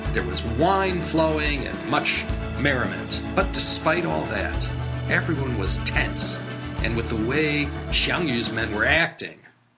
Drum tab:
TB |x-x-x-x---x-x-x-|x-x-x-x---x-x-x-|x-x-x-x---x-x-x-|x-x-x-x---x-x-x-|
SD |----o-------o---|----o-------o---|----o-------o---|----o-------o---|
FT |o--o--oo-------o|o--o--oo-----o-o|o--o--oo-------o|o--o--oo-----o-o|
BD |o---------o-----|o-------o-------|o-------o-o-----|o-------o-------|